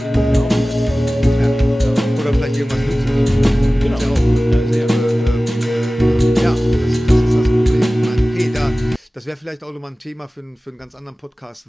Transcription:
Already playing: tine electric piano A#2 A#3 C#4 G#4, soft synth lead D#5
0.14 upright bass C#2, tine electric piano A#2 A#3 C#4 G#4, ride
0.34 upright bass A#1, kick, maracas
0.50 snare, open hi-hat, maracas
0.71 maracas
0.86 upright bass D#2, soft synth lead C#5, ride
1.07 ride, maracas
1.22 upright bass A#1, tine electric piano A#2 A#3 C#4, kick, ride, maracas
1.27 tine electric piano G#4
1.43 maracas
1.59 kick, ride
1.80 soft synth lead C5, kick, maracas
1.96 snare, ride, maracas
2.16 snare, maracas
2.33 soft synth lead A#4, kick, ride
2.54 maracas
2.69 upright bass F1, ride, maracas
2.74 soft synth lead G#4
2.91 maracas
3.05 tine electric piano A#2 A#3 C#4, ride
3.09 tine electric piano G#4
3.26 upright bass F1, snare, maracas
3.43 snare, ride, maracas
3.63 maracas
3.81 upright bass A#1, ride
4.00 snare, maracas
4.15 upright bass A#1, tine electric piano A#2 A#3 D#4 F#4, soft synth lead A#4, kick, ride, maracas
4.36 ride, maracas
4.53 kick, ride
4.73 maracas
4.88 snare, ride, maracas
5.09 ride, maracas
5.27 kick, ride
5.47 snare, maracas
5.61 soft synth lead A#4, ride, maracas
5.83 maracas
5.98 upright bass C#2, tine electric piano A#2 A#3 D#4 F#4, ride
6.19 upright bass A#1, kick, maracas
6.35 snare, open hi-hat, maracas
6.56 maracas
6.72 upright bass D#2, soft synth lead G#4, ride
6.93 ride, maracas
7.07 upright bass A#1, tine electric piano A#2 A#3 D#4 F#4, soft synth lead F#4, kick, ride, maracas
7.31 maracas
7.45 kick, ride
7.66 kick, maracas
7.82 snare, ride, maracas
8.03 snare, maracas
8.18 kick, ride
8.40 maracas
8.55 upright bass F1, ride, maracas
8.78 maracas
8.92 upright bass G#1, ride

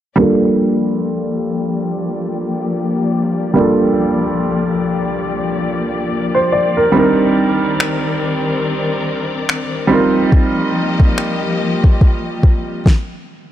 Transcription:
0.16 string section F3 A#3 G4 D5, grand piano G3 A#3 D4
0.20 grand piano F4 A4
3.54 grand piano G3 A#3 D4
3.58 grand piano F4 A4
6.35 grand piano C5
6.52 grand piano D5
6.77 grand piano A#4
6.92 string section D#3 C4 A#4, grand piano G3 C4 D4
6.96 grand piano D#4 A#4
7.80 finger snap
9.49 finger snap
9.87 string section F3 A#3 G4 D#5, grand piano G3 C4 D#4
9.92 grand piano F4 A#4
10.32 kick
11.00 kick
11.18 finger snap
11.84 kick
12.01 kick
12.43 kick
12.86 kick, snare

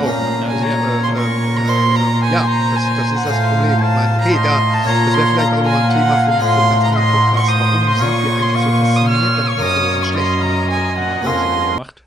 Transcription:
0.03 cello A#2, harpsichord A#3 C#4 F4, violin A#5
0.08 harpsichord A#2
0.49 violin G#5
0.61 oboe C#5, violin A#5
1.03 violin C6
1.15 oboe A#4, violin C#6
1.56 violin A#5
1.65 harpsichord D#4 C5, violin C6
1.95 violin A#5
2.22 oboe C5, violin G#5
2.49 violin A#5
2.76 violin G#5
3.18 violin F#5
3.25 harpsichord A2 F4 C5
3.29 cello A2, violin F5
3.70 violin F5
3.81 oboe F5, violin A5
4.21 violin A#5
4.33 oboe D#5, violin C6
4.74 violin A5
4.83 harpsichord A#2 F4 C#5, cello A#2, oboe C#5
4.88 violin A#5
5.14 violin C6
5.37 oboe F5, violin A#5
5.65 violin G#5
5.91 violin F#5
6.31 violin F5
6.39 cello A2, harpsichord A2 F4 D#5
6.44 violin C6
6.83 violin A#5
6.95 oboe D#5, violin C6
7.36 violin C#6
7.47 oboe C5, violin D#6
7.89 violin C6
7.97 harpsichord A#3 F4 C#5
8.01 cello A#2, harpsichord A#2, oboe C#5, violin C#6
8.42 violin C6
8.54 oboe F5, violin C#6
8.96 violin D#6
9.08 oboe C#5, violin F6
9.49 violin C#6
9.57 harpsichord A#3 D#4 A#4
9.61 harpsichord F#2, cello F#2, violin D#6
10.02 violin C#6
10.15 oboe D#5, violin C6
10.41 violin A#5
10.70 violin G#5
10.98 violin F#5
11.22 harpsichord A#3 C#4 A#4, violin C6
11.27 harpsichord F2, cello F2, oboe F5

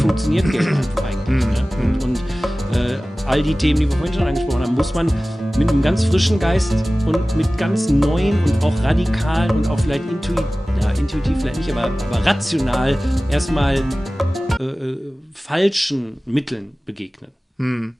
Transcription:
0.08 sub bass A#1, nylon-string guitar A3, kick, snare
0.24 nylon-string guitar A2, shaker
0.37 sub bass F1, nylon-string guitar F3, kick, open hi-hat, shaker
0.53 nylon-string guitar F3, open hi-hat, shaker
0.67 nylon-string guitar G3
0.82 sub bass F1, nylon-string guitar G2, open hi-hat, shaker
0.97 nylon-string guitar G2, snare, open hi-hat, shaker
1.12 shaker
1.27 sub bass C2, nylon-string guitar G2
1.40 nylon-string guitar G2, kick, open hi-hat, shaker
1.56 nylon-string guitar G3, open hi-hat, shaker
1.70 sub bass F1, nylon-string guitar G2, shaker
1.84 nylon-string guitar C4, kick
2.00 nylon-string guitar G2, open hi-hat, shaker
2.14 sub bass F1, nylon-string guitar F3, open hi-hat, shaker
2.29 nylon-string guitar F3, shaker
2.43 sub bass F1, nylon-string guitar G3, snare
2.58 nylon-string guitar G2, shaker
2.73 sub bass F1, nylon-string guitar G2, kick, open hi-hat, shaker
2.88 open hi-hat, shaker
3.03 nylon-string guitar G2
3.17 sub bass F1, nylon-string guitar G2, open hi-hat, shaker
3.32 nylon-string guitar G3, snare, open hi-hat, shaker
3.47 nylon-string guitar G2, shaker
3.60 sub bass C2, nylon-string guitar C4
3.75 nylon-string guitar G2, kick, open hi-hat, shaker
3.91 nylon-string guitar F3, open hi-hat, shaker
4.05 sub bass F1, nylon-string guitar F3, shaker
4.19 nylon-string guitar F4, kick
4.35 nylon-string guitar F4, open hi-hat, shaker
4.50 sub bass C2, nylon-string guitar F3, open hi-hat, shaker
4.65 nylon-string guitar C3, shaker
4.78 sub bass F1, nylon-string guitar G2, kick, snare
4.94 nylon-string guitar F3, open hi-hat, shaker
5.08 sub bass A#1, nylon-string guitar A2, kick, open hi-hat, shaker
5.24 open hi-hat, shaker
5.38 nylon-string guitar A2
5.53 sub bass A#1, nylon-string guitar A2, open hi-hat, shaker
5.68 nylon-string guitar F3, snare, open hi-hat, shaker
5.82 nylon-string guitar A2, shaker
5.97 sub bass F2, nylon-string guitar A3
6.11 nylon-string guitar A2, kick, open hi-hat, shaker
6.26 nylon-string guitar D3, open hi-hat, shaker
6.41 sub bass A#1, nylon-string guitar D3, shaker
6.55 nylon-string guitar F3, kick
6.70 nylon-string guitar A2, open hi-hat, shaker
6.85 sub bass A#1, nylon-string guitar A2, open hi-hat, shaker
7.00 shaker
7.14 sub bass A#1, nylon-string guitar A2, snare
7.29 nylon-string guitar A2, shaker
7.43 sub bass A#1, nylon-string guitar F3, kick, open hi-hat, shaker
7.58 nylon-string guitar A2, open hi-hat, shaker
7.73 nylon-string guitar A3
7.87 sub bass A#1, nylon-string guitar A2, open hi-hat, shaker
8.02 nylon-string guitar D3, snare, open hi-hat, shaker
8.17 nylon-string guitar D3, shaker
8.31 sub bass F2, nylon-string guitar F3
8.46 nylon-string guitar A2, kick, shaker
8.54 open hi-hat
8.61 nylon-string guitar A2, open hi-hat, shaker
8.76 sub bass A#1, shaker
8.90 nylon-string guitar A2, kick
9.05 nylon-string guitar A2, open hi-hat, shaker
9.20 sub bass A#1, nylon-string guitar F3, open hi-hat, shaker
9.34 nylon-string guitar A2, shaker
9.49 sub bass A#1, nylon-string guitar A3, kick, snare
9.64 nylon-string guitar A2, shaker
9.78 sub bass F1, nylon-string guitar F3, kick, open hi-hat, shaker
9.93 nylon-string guitar F3, open hi-hat, shaker
10.08 nylon-string guitar G3
10.22 sub bass F1, nylon-string guitar G2, shaker
10.30 open hi-hat
10.37 nylon-string guitar G2, snare, open hi-hat, shaker
10.52 shaker
10.67 sub bass C2, nylon-string guitar G2
10.81 nylon-string guitar G2, kick, open hi-hat, shaker
10.95 nylon-string guitar G3, open hi-hat, shaker
11.11 sub bass F1, nylon-string guitar G2, shaker
11.26 nylon-string guitar C4, kick
11.40 nylon-string guitar G2, open hi-hat, shaker
11.54 sub bass F1, nylon-string guitar F3, open hi-hat, shaker
11.69 nylon-string guitar F3, shaker
11.84 sub bass F1, nylon-string guitar G3, snare
11.99 nylon-string guitar G2, shaker
12.13 sub bass F1, nylon-string guitar G2, kick, open hi-hat, shaker
12.29 open hi-hat, shaker
12.45 nylon-string guitar G2
12.58 sub bass F1, nylon-string guitar G2, open hi-hat, shaker
12.73 nylon-string guitar G3, snare, open hi-hat, shaker
12.88 nylon-string guitar G2, shaker
12.92 shaker
12.96 shaker
12.99 shaker
13.03 sub bass C2, nylon-string guitar C4, shaker
13.07 shaker
13.10 shaker
13.13 kick, open hi-hat, shaker
13.17 nylon-string guitar G2, shaker
13.32 nylon-string guitar F3, open hi-hat, shaker
13.46 sub bass F1, nylon-string guitar F3, open hi-hat, shaker
13.61 nylon-string guitar F3, kick
13.76 nylon-string guitar C3, open hi-hat, shaker
13.91 sub bass F1, nylon-string guitar G3, open hi-hat, shaker
14.05 nylon-string guitar G2, shaker
14.20 sub bass F2, nylon-string guitar G3, snare
14.35 nylon-string guitar F4, shaker
14.49 sub bass A#1, nylon-string guitar A2, mandolin A#4, ambient pad D5, kick, open hi-hat, shaker

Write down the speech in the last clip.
funktioniert Geld eigentlich? Ne? Und, und äh, all die Themen, die wir vorhin schon angesprochen haben, muss man mit einem ganz frischen Geist und mit ganz neuen und auch radikalen und auch vielleicht intuitiv, ja, intuitiv vielleicht nicht, aber, aber rational erstmal äh, äh, falschen Mitteln begegnen.